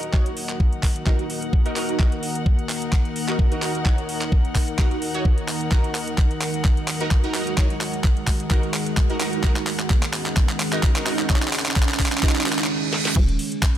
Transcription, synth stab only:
0.13 D#4 F#4 C#5
1.06 D#4 F#4 A#4
1.66 D#4 F#4 A#4
1.76 D#4 F#4 A#4
2.00 D#4 F#4 A#4
3.28 D#4 F#4 A#4
3.52 D#4 F#4 A#4
3.62 D#4 F#4 A#4
3.85 D#4 F#4 C#5
4.79 D#4 F#4 A#4
5.14 D#4 F#4 C#5
5.72 D#4 F#4 A#4
7.01 D#4 F#4 A#4
7.24 D#4 F#4 A#4
7.35 D#4 F#4 A#4
7.58 D#4 F#4 C#5
8.51 D#4 F#4 A#4
9.10 D#4 F#4 A#4
9.21 D#4 F#4 A#4
9.44 D#4 F#4 A#4
10.73 D#4 F#4 A#4
10.96 D#4 F#4 A#4
11.07 D#4 F#4 A#4
11.30 D#4 F#4 C#5
12.23 D#4 F#4 A#4

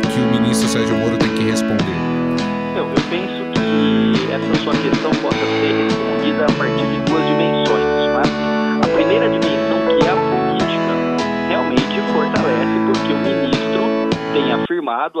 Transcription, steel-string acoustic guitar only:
0.03 A2 E3 A3 C#4 E4
0.61 E3 A3 C#4 E4
0.91 A3 C#4 E4
1.20 E3 A3 C#4 E4
1.50 A3 C#4 E4
1.79 E2 B2 E3 G#3 B3 E4
2.37 E3 G#3 B3 E4
2.96 E3 G#3 B3 E4
3.55 A2 E3 A3 C#4 E4
4.13 E3 A3 C#4 E4
4.42 A3 C#4 E4
4.72 E3 A3 C#4 E4
5.02 A3 C#4 E4
5.31 A2 E3 A3 C#4 E4
5.89 E3 A3 C#4 E4
6.19 A3 C#4 E4
6.48 E3 A3 C#4 E4
6.77 A3 C#4 E4
7.08 D3 A3 D4 F#4
7.66 D3 A3 D4 F#4
8.23 D3 A3 D4 F#4
8.83 A2 E3 A3 C#4 E4
9.42 E3 A3 C#4 E4
10.01 E3 A3 C#4 E4
10.59 E2 B2 E3 G#3 B3 E4
11.18 E3 G#3 B3 E4
11.78 E3 G#3 B3 E4
12.07 E3 G#3 B3 E4
12.37 A2 E3 A3 C#4 E4
12.95 E3 A3 C#4 E4
13.24 A3 C#4 E4
13.53 E3 A3 C#4 E4
14.12 A2 E3 A3 C#4 E4

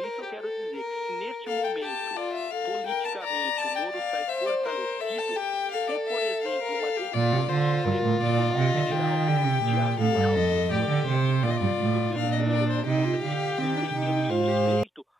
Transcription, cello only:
7.14 A#2
7.32 C3
7.49 D3
7.85 G2
8.03 A2
8.20 A#2
8.56 C3
8.74 D3
8.92 D#3
9.28 D3
9.45 C3
9.63 A#2
9.99 A2
10.17 G2
10.35 F2
10.71 A2
10.89 D3
11.07 C3
11.43 A#2
11.61 G2
11.79 A2
12.15 A#2
12.87 C3
13.23 D3
13.59 D#3
13.94 C3
14.29 G#2

